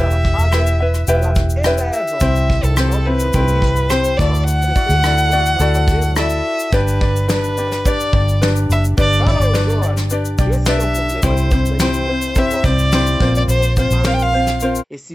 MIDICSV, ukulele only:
0, 0, Header, 1, 2, 480
1, 0, Start_track
1, 0, Key_signature, 1, "major"
1, 0, Tempo, 563222
1, 1891, Time_signature, 4, 2, 24, 8
1, 12651, End_track
2, 0, Start_track
2, 0, Title_t, "Ukulele"
2, 0, Program_c, 0, 24
2, 0, Note_on_c, 0, 64, 79
2, 0, Note_on_c, 0, 67, 76
2, 0, Note_on_c, 0, 71, 71
2, 0, Note_on_c, 0, 76, 86
2, 434, Note_off_c, 0, 67, 0
2, 437, Note_on_c, 0, 67, 59
2, 439, Note_off_c, 0, 71, 0
2, 442, Note_off_c, 0, 64, 0
2, 445, Note_on_c, 0, 64, 68
2, 450, Note_on_c, 0, 71, 71
2, 453, Note_off_c, 0, 76, 0
2, 456, Note_on_c, 0, 76, 70
2, 674, Note_off_c, 0, 76, 0
2, 684, Note_off_c, 0, 67, 0
2, 685, Note_on_c, 0, 76, 60
2, 687, Note_off_c, 0, 71, 0
2, 688, Note_off_c, 0, 64, 0
2, 697, Note_on_c, 0, 71, 51
2, 701, Note_on_c, 0, 64, 49
2, 917, Note_off_c, 0, 71, 0
2, 918, Note_off_c, 0, 64, 0
2, 920, Note_off_c, 0, 76, 0
2, 922, Note_on_c, 0, 67, 85
2, 927, Note_on_c, 0, 71, 104
2, 929, Note_on_c, 0, 64, 83
2, 930, Note_on_c, 0, 76, 100
2, 1396, Note_off_c, 0, 67, 0
2, 1399, Note_on_c, 0, 67, 73
2, 1403, Note_off_c, 0, 71, 0
2, 1404, Note_off_c, 0, 64, 0
2, 1408, Note_on_c, 0, 64, 79
2, 1413, Note_on_c, 0, 71, 75
2, 1415, Note_off_c, 0, 76, 0
2, 1418, Note_on_c, 0, 76, 80
2, 1876, Note_off_c, 0, 67, 0
2, 1884, Note_off_c, 0, 64, 0
2, 1886, Note_on_c, 0, 67, 74
2, 1888, Note_on_c, 0, 60, 83
2, 1891, Note_off_c, 0, 71, 0
2, 1891, Note_off_c, 0, 76, 0
2, 1894, Note_on_c, 0, 72, 83
2, 1895, Note_on_c, 0, 64, 88
2, 2354, Note_off_c, 0, 67, 0
2, 2358, Note_off_c, 0, 60, 0
2, 2364, Note_on_c, 0, 67, 57
2, 2369, Note_on_c, 0, 60, 61
2, 2370, Note_off_c, 0, 64, 0
2, 2371, Note_off_c, 0, 72, 0
2, 2373, Note_on_c, 0, 64, 64
2, 2381, Note_on_c, 0, 72, 69
2, 2596, Note_off_c, 0, 72, 0
2, 2607, Note_off_c, 0, 67, 0
2, 2607, Note_on_c, 0, 72, 54
2, 2608, Note_off_c, 0, 64, 0
2, 2610, Note_off_c, 0, 60, 0
2, 2618, Note_on_c, 0, 64, 55
2, 2623, Note_on_c, 0, 60, 46
2, 2849, Note_off_c, 0, 72, 0
2, 2850, Note_off_c, 0, 60, 0
2, 2850, Note_off_c, 0, 64, 0
2, 2853, Note_on_c, 0, 67, 83
2, 2860, Note_on_c, 0, 60, 82
2, 2860, Note_on_c, 0, 64, 97
2, 3318, Note_off_c, 0, 67, 0
2, 3322, Note_off_c, 0, 60, 0
2, 3328, Note_on_c, 0, 67, 63
2, 3332, Note_on_c, 0, 60, 62
2, 3335, Note_off_c, 0, 64, 0
2, 3339, Note_on_c, 0, 64, 74
2, 3341, Note_on_c, 0, 72, 73
2, 3569, Note_off_c, 0, 67, 0
2, 3571, Note_off_c, 0, 60, 0
2, 3571, Note_off_c, 0, 64, 0
2, 3574, Note_on_c, 0, 74, 75
2, 3576, Note_off_c, 0, 72, 0
2, 3578, Note_on_c, 0, 66, 57
2, 3581, Note_on_c, 0, 64, 55
2, 3585, Note_on_c, 0, 69, 50
2, 4047, Note_off_c, 0, 66, 0
2, 4049, Note_off_c, 0, 69, 0
2, 4052, Note_off_c, 0, 74, 0
2, 4052, Note_on_c, 0, 74, 46
2, 4056, Note_off_c, 0, 64, 0
2, 4057, Note_on_c, 0, 66, 47
2, 4069, Note_on_c, 0, 64, 38
2, 4286, Note_off_c, 0, 64, 0
2, 4287, Note_off_c, 0, 74, 0
2, 4291, Note_off_c, 0, 66, 0
2, 4291, Note_on_c, 0, 69, 57
2, 4296, Note_on_c, 0, 64, 63
2, 4301, Note_on_c, 0, 66, 59
2, 4307, Note_on_c, 0, 74, 59
2, 4530, Note_off_c, 0, 74, 0
2, 4531, Note_off_c, 0, 69, 0
2, 4533, Note_off_c, 0, 64, 0
2, 4536, Note_off_c, 0, 66, 0
2, 4540, Note_on_c, 0, 74, 55
2, 4546, Note_on_c, 0, 66, 52
2, 4555, Note_on_c, 0, 64, 50
2, 4768, Note_off_c, 0, 64, 0
2, 4771, Note_off_c, 0, 74, 0
2, 4773, Note_off_c, 0, 66, 0
2, 4775, Note_on_c, 0, 69, 93
2, 4779, Note_on_c, 0, 64, 84
2, 4783, Note_on_c, 0, 66, 107
2, 4785, Note_on_c, 0, 74, 95
2, 5239, Note_off_c, 0, 69, 0
2, 5247, Note_off_c, 0, 64, 0
2, 5248, Note_off_c, 0, 66, 0
2, 5250, Note_on_c, 0, 69, 70
2, 5258, Note_on_c, 0, 64, 85
2, 5258, Note_on_c, 0, 66, 75
2, 5264, Note_off_c, 0, 74, 0
2, 5267, Note_on_c, 0, 74, 78
2, 5730, Note_off_c, 0, 69, 0
2, 5731, Note_off_c, 0, 64, 0
2, 5733, Note_off_c, 0, 66, 0
2, 5735, Note_on_c, 0, 71, 75
2, 5736, Note_off_c, 0, 74, 0
2, 5736, Note_on_c, 0, 62, 89
2, 5739, Note_on_c, 0, 67, 85
2, 5744, Note_on_c, 0, 74, 88
2, 5963, Note_off_c, 0, 74, 0
2, 5972, Note_off_c, 0, 67, 0
2, 5973, Note_off_c, 0, 62, 0
2, 5973, Note_off_c, 0, 71, 0
2, 5973, Note_on_c, 0, 74, 48
2, 5982, Note_on_c, 0, 67, 51
2, 5988, Note_on_c, 0, 62, 39
2, 6198, Note_off_c, 0, 62, 0
2, 6204, Note_off_c, 0, 67, 0
2, 6207, Note_off_c, 0, 74, 0
2, 6207, Note_on_c, 0, 71, 71
2, 6208, Note_on_c, 0, 62, 86
2, 6214, Note_on_c, 0, 67, 75
2, 6217, Note_on_c, 0, 74, 78
2, 6445, Note_off_c, 0, 74, 0
2, 6449, Note_off_c, 0, 62, 0
2, 6449, Note_off_c, 0, 71, 0
2, 6452, Note_off_c, 0, 67, 0
2, 6456, Note_on_c, 0, 74, 51
2, 6464, Note_on_c, 0, 67, 55
2, 6474, Note_on_c, 0, 62, 40
2, 6689, Note_off_c, 0, 62, 0
2, 6693, Note_off_c, 0, 74, 0
2, 6694, Note_on_c, 0, 71, 62
2, 6695, Note_off_c, 0, 67, 0
2, 6699, Note_on_c, 0, 62, 65
2, 6705, Note_on_c, 0, 67, 74
2, 6711, Note_on_c, 0, 74, 70
2, 6924, Note_off_c, 0, 74, 0
2, 6931, Note_off_c, 0, 67, 0
2, 6932, Note_off_c, 0, 71, 0
2, 6934, Note_on_c, 0, 74, 59
2, 6935, Note_off_c, 0, 62, 0
2, 6942, Note_on_c, 0, 67, 53
2, 6950, Note_on_c, 0, 62, 53
2, 7167, Note_off_c, 0, 62, 0
2, 7169, Note_off_c, 0, 67, 0
2, 7172, Note_off_c, 0, 74, 0
2, 7172, Note_on_c, 0, 71, 86
2, 7177, Note_on_c, 0, 62, 90
2, 7179, Note_on_c, 0, 67, 86
2, 7184, Note_on_c, 0, 74, 95
2, 7637, Note_off_c, 0, 71, 0
2, 7641, Note_off_c, 0, 62, 0
2, 7647, Note_on_c, 0, 71, 80
2, 7648, Note_off_c, 0, 74, 0
2, 7649, Note_off_c, 0, 67, 0
2, 7651, Note_on_c, 0, 62, 76
2, 7652, Note_on_c, 0, 67, 97
2, 7658, Note_on_c, 0, 74, 81
2, 7885, Note_off_c, 0, 74, 0
2, 7889, Note_off_c, 0, 71, 0
2, 7891, Note_off_c, 0, 62, 0
2, 7891, Note_off_c, 0, 67, 0
2, 7895, Note_on_c, 0, 74, 55
2, 7904, Note_on_c, 0, 67, 52
2, 7907, Note_on_c, 0, 62, 38
2, 8120, Note_off_c, 0, 62, 0
2, 8125, Note_on_c, 0, 71, 80
2, 8127, Note_off_c, 0, 67, 0
2, 8130, Note_off_c, 0, 74, 0
2, 8130, Note_on_c, 0, 62, 88
2, 8138, Note_on_c, 0, 67, 72
2, 8140, Note_on_c, 0, 74, 93
2, 8354, Note_off_c, 0, 74, 0
2, 8361, Note_off_c, 0, 67, 0
2, 8365, Note_on_c, 0, 74, 57
2, 8368, Note_off_c, 0, 71, 0
2, 8370, Note_off_c, 0, 62, 0
2, 8372, Note_on_c, 0, 67, 53
2, 8379, Note_on_c, 0, 62, 41
2, 8608, Note_off_c, 0, 74, 0
2, 8610, Note_off_c, 0, 62, 0
2, 8611, Note_off_c, 0, 67, 0
2, 8614, Note_on_c, 0, 71, 67
2, 8621, Note_on_c, 0, 62, 73
2, 8627, Note_on_c, 0, 67, 72
2, 8630, Note_on_c, 0, 74, 74
2, 8840, Note_off_c, 0, 74, 0
2, 8850, Note_on_c, 0, 74, 62
2, 8852, Note_off_c, 0, 71, 0
2, 8855, Note_off_c, 0, 67, 0
2, 8856, Note_off_c, 0, 62, 0
2, 8865, Note_on_c, 0, 67, 68
2, 8870, Note_on_c, 0, 62, 54
2, 9089, Note_off_c, 0, 67, 0
2, 9090, Note_off_c, 0, 62, 0
2, 9090, Note_off_c, 0, 74, 0
2, 9093, Note_on_c, 0, 71, 80
2, 9099, Note_on_c, 0, 67, 93
2, 9100, Note_on_c, 0, 62, 83
2, 9107, Note_on_c, 0, 74, 93
2, 9565, Note_off_c, 0, 67, 0
2, 9572, Note_off_c, 0, 62, 0
2, 9572, Note_off_c, 0, 71, 0
2, 9575, Note_on_c, 0, 60, 81
2, 9575, Note_on_c, 0, 67, 81
2, 9579, Note_off_c, 0, 74, 0
2, 9582, Note_on_c, 0, 64, 101
2, 9585, Note_on_c, 0, 72, 97
2, 9807, Note_off_c, 0, 72, 0
2, 9812, Note_off_c, 0, 64, 0
2, 9813, Note_off_c, 0, 60, 0
2, 9813, Note_off_c, 0, 67, 0
2, 9817, Note_on_c, 0, 72, 59
2, 9822, Note_on_c, 0, 64, 54
2, 9830, Note_on_c, 0, 60, 44
2, 10054, Note_off_c, 0, 72, 0
2, 10055, Note_off_c, 0, 60, 0
2, 10056, Note_off_c, 0, 64, 0
2, 10061, Note_on_c, 0, 67, 78
2, 10065, Note_on_c, 0, 60, 89
2, 10072, Note_on_c, 0, 64, 93
2, 10074, Note_on_c, 0, 72, 80
2, 10293, Note_off_c, 0, 72, 0
2, 10296, Note_off_c, 0, 67, 0
2, 10298, Note_off_c, 0, 60, 0
2, 10299, Note_off_c, 0, 64, 0
2, 10303, Note_on_c, 0, 72, 55
2, 10309, Note_on_c, 0, 64, 47
2, 10319, Note_on_c, 0, 60, 46
2, 10537, Note_off_c, 0, 72, 0
2, 10540, Note_off_c, 0, 60, 0
2, 10540, Note_off_c, 0, 64, 0
2, 10542, Note_on_c, 0, 67, 59
2, 10550, Note_on_c, 0, 60, 64
2, 10554, Note_on_c, 0, 64, 69
2, 10557, Note_on_c, 0, 72, 79
2, 10768, Note_off_c, 0, 72, 0
2, 10776, Note_off_c, 0, 64, 0
2, 10777, Note_off_c, 0, 67, 0
2, 10778, Note_on_c, 0, 72, 59
2, 10781, Note_off_c, 0, 60, 0
2, 10786, Note_on_c, 0, 64, 57
2, 10795, Note_on_c, 0, 60, 48
2, 11013, Note_off_c, 0, 60, 0
2, 11015, Note_off_c, 0, 72, 0
2, 11016, Note_on_c, 0, 67, 75
2, 11019, Note_off_c, 0, 64, 0
2, 11023, Note_on_c, 0, 60, 83
2, 11028, Note_on_c, 0, 64, 96
2, 11033, Note_on_c, 0, 72, 91
2, 11247, Note_off_c, 0, 72, 0
2, 11254, Note_off_c, 0, 67, 0
2, 11257, Note_off_c, 0, 60, 0
2, 11258, Note_on_c, 0, 72, 71
2, 11259, Note_off_c, 0, 64, 0
2, 11264, Note_on_c, 0, 65, 70
2, 11268, Note_on_c, 0, 60, 61
2, 11269, Note_on_c, 0, 70, 61
2, 11726, Note_off_c, 0, 72, 0
2, 11734, Note_off_c, 0, 65, 0
2, 11736, Note_on_c, 0, 72, 51
2, 11740, Note_off_c, 0, 60, 0
2, 11740, Note_off_c, 0, 70, 0
2, 11744, Note_on_c, 0, 65, 53
2, 11750, Note_on_c, 0, 60, 40
2, 11965, Note_off_c, 0, 60, 0
2, 11971, Note_off_c, 0, 65, 0
2, 11974, Note_off_c, 0, 72, 0
2, 11975, Note_on_c, 0, 70, 81
2, 11976, Note_on_c, 0, 60, 78
2, 11981, Note_on_c, 0, 65, 83
2, 11985, Note_on_c, 0, 72, 83
2, 12209, Note_off_c, 0, 72, 0
2, 12213, Note_off_c, 0, 70, 0
2, 12214, Note_off_c, 0, 60, 0
2, 12217, Note_off_c, 0, 65, 0
2, 12220, Note_on_c, 0, 72, 55
2, 12230, Note_on_c, 0, 65, 44
2, 12236, Note_on_c, 0, 60, 42
2, 12451, Note_off_c, 0, 60, 0
2, 12456, Note_off_c, 0, 72, 0
2, 12457, Note_off_c, 0, 65, 0
2, 12461, Note_on_c, 0, 70, 58
2, 12462, Note_on_c, 0, 60, 67
2, 12468, Note_on_c, 0, 65, 71
2, 12476, Note_on_c, 0, 72, 71
2, 12651, Note_off_c, 0, 60, 0
2, 12651, Note_off_c, 0, 65, 0
2, 12651, Note_off_c, 0, 70, 0
2, 12651, Note_off_c, 0, 72, 0
2, 12651, End_track
0, 0, End_of_file